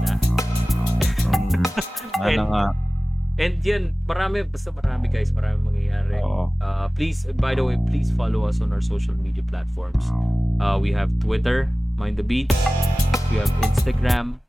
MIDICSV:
0, 0, Header, 1, 3, 480
1, 0, Start_track
1, 0, Tempo, 638298
1, 1718, Time_signature, 4, 2, 24, 8
1, 10654, End_track
2, 0, Start_track
2, 0, Title_t, "Fretless electric bass"
2, 0, Program_c, 0, 35
2, 0, Note_on_c, 0, 34, 98
2, 111, Note_off_c, 0, 34, 0
2, 165, Note_on_c, 0, 34, 96
2, 468, Note_off_c, 0, 34, 0
2, 517, Note_on_c, 0, 34, 103
2, 828, Note_off_c, 0, 34, 0
2, 887, Note_on_c, 0, 34, 95
2, 1057, Note_off_c, 0, 34, 0
2, 1125, Note_on_c, 0, 41, 80
2, 1239, Note_off_c, 0, 41, 0
2, 1716, Note_on_c, 0, 29, 72
2, 3614, Note_off_c, 0, 29, 0
2, 3637, Note_on_c, 0, 29, 77
2, 5534, Note_off_c, 0, 29, 0
2, 5556, Note_on_c, 0, 34, 78
2, 7454, Note_off_c, 0, 34, 0
2, 7477, Note_on_c, 0, 34, 78
2, 9375, Note_off_c, 0, 34, 0
2, 9399, Note_on_c, 0, 29, 92
2, 9709, Note_off_c, 0, 29, 0
2, 9763, Note_on_c, 0, 29, 88
2, 10068, Note_off_c, 0, 29, 0
2, 10115, Note_on_c, 0, 29, 97
2, 10427, Note_off_c, 0, 29, 0
2, 10480, Note_on_c, 0, 29, 90
2, 10653, Note_off_c, 0, 29, 0
2, 10654, End_track
3, 0, Start_track
3, 0, Title_t, "Drums"
3, 51, Note_on_c, 9, 69, 79
3, 126, Note_off_c, 9, 69, 0
3, 170, Note_on_c, 9, 42, 52
3, 173, Note_on_c, 9, 69, 49
3, 245, Note_off_c, 9, 42, 0
3, 248, Note_off_c, 9, 69, 0
3, 288, Note_on_c, 9, 42, 83
3, 289, Note_on_c, 9, 37, 89
3, 289, Note_on_c, 9, 69, 60
3, 363, Note_off_c, 9, 42, 0
3, 364, Note_off_c, 9, 37, 0
3, 364, Note_off_c, 9, 69, 0
3, 414, Note_on_c, 9, 42, 65
3, 418, Note_on_c, 9, 69, 45
3, 489, Note_off_c, 9, 42, 0
3, 493, Note_off_c, 9, 69, 0
3, 530, Note_on_c, 9, 69, 89
3, 605, Note_off_c, 9, 69, 0
3, 649, Note_on_c, 9, 42, 51
3, 652, Note_on_c, 9, 69, 49
3, 724, Note_off_c, 9, 42, 0
3, 727, Note_off_c, 9, 69, 0
3, 762, Note_on_c, 9, 36, 121
3, 768, Note_on_c, 9, 42, 93
3, 771, Note_on_c, 9, 69, 67
3, 837, Note_off_c, 9, 36, 0
3, 843, Note_off_c, 9, 42, 0
3, 847, Note_off_c, 9, 69, 0
3, 893, Note_on_c, 9, 69, 52
3, 894, Note_on_c, 9, 42, 67
3, 968, Note_off_c, 9, 69, 0
3, 969, Note_off_c, 9, 42, 0
3, 1001, Note_on_c, 9, 36, 66
3, 1004, Note_on_c, 9, 77, 86
3, 1007, Note_on_c, 9, 69, 88
3, 1076, Note_off_c, 9, 36, 0
3, 1079, Note_off_c, 9, 77, 0
3, 1082, Note_off_c, 9, 69, 0
3, 1129, Note_on_c, 9, 69, 49
3, 1204, Note_off_c, 9, 69, 0
3, 1239, Note_on_c, 9, 37, 94
3, 1241, Note_on_c, 9, 42, 80
3, 1249, Note_on_c, 9, 69, 60
3, 1314, Note_off_c, 9, 37, 0
3, 1317, Note_off_c, 9, 42, 0
3, 1325, Note_off_c, 9, 69, 0
3, 1361, Note_on_c, 9, 42, 62
3, 1371, Note_on_c, 9, 69, 42
3, 1436, Note_off_c, 9, 42, 0
3, 1446, Note_off_c, 9, 69, 0
3, 1481, Note_on_c, 9, 69, 87
3, 1556, Note_off_c, 9, 69, 0
3, 1609, Note_on_c, 9, 69, 54
3, 1609, Note_on_c, 9, 77, 85
3, 1684, Note_off_c, 9, 69, 0
3, 1685, Note_off_c, 9, 77, 0
3, 9400, Note_on_c, 9, 36, 112
3, 9402, Note_on_c, 9, 69, 64
3, 9404, Note_on_c, 9, 42, 68
3, 9405, Note_on_c, 9, 49, 102
3, 9475, Note_off_c, 9, 36, 0
3, 9478, Note_off_c, 9, 69, 0
3, 9479, Note_off_c, 9, 42, 0
3, 9480, Note_off_c, 9, 49, 0
3, 9521, Note_on_c, 9, 77, 74
3, 9596, Note_off_c, 9, 77, 0
3, 9648, Note_on_c, 9, 69, 88
3, 9724, Note_off_c, 9, 69, 0
3, 9770, Note_on_c, 9, 42, 72
3, 9773, Note_on_c, 9, 69, 57
3, 9845, Note_off_c, 9, 42, 0
3, 9849, Note_off_c, 9, 69, 0
3, 9880, Note_on_c, 9, 37, 101
3, 9883, Note_on_c, 9, 42, 58
3, 9888, Note_on_c, 9, 69, 60
3, 9955, Note_off_c, 9, 37, 0
3, 9958, Note_off_c, 9, 42, 0
3, 9963, Note_off_c, 9, 69, 0
3, 10122, Note_on_c, 9, 69, 84
3, 10197, Note_off_c, 9, 69, 0
3, 10247, Note_on_c, 9, 42, 67
3, 10248, Note_on_c, 9, 77, 75
3, 10251, Note_on_c, 9, 69, 55
3, 10322, Note_off_c, 9, 42, 0
3, 10324, Note_off_c, 9, 77, 0
3, 10326, Note_off_c, 9, 69, 0
3, 10359, Note_on_c, 9, 36, 124
3, 10362, Note_on_c, 9, 42, 70
3, 10364, Note_on_c, 9, 69, 65
3, 10435, Note_off_c, 9, 36, 0
3, 10437, Note_off_c, 9, 42, 0
3, 10439, Note_off_c, 9, 69, 0
3, 10599, Note_on_c, 9, 36, 68
3, 10603, Note_on_c, 9, 69, 88
3, 10654, Note_off_c, 9, 36, 0
3, 10654, Note_off_c, 9, 69, 0
3, 10654, End_track
0, 0, End_of_file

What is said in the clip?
na. Mm. And- nga. And yan, marami, basta marami guys, marami mangyayari. Oo. Uh, please, by the way, please follow us on our social media platforms. Uh, we have Twitter, Mind the Beats. We have Instagram,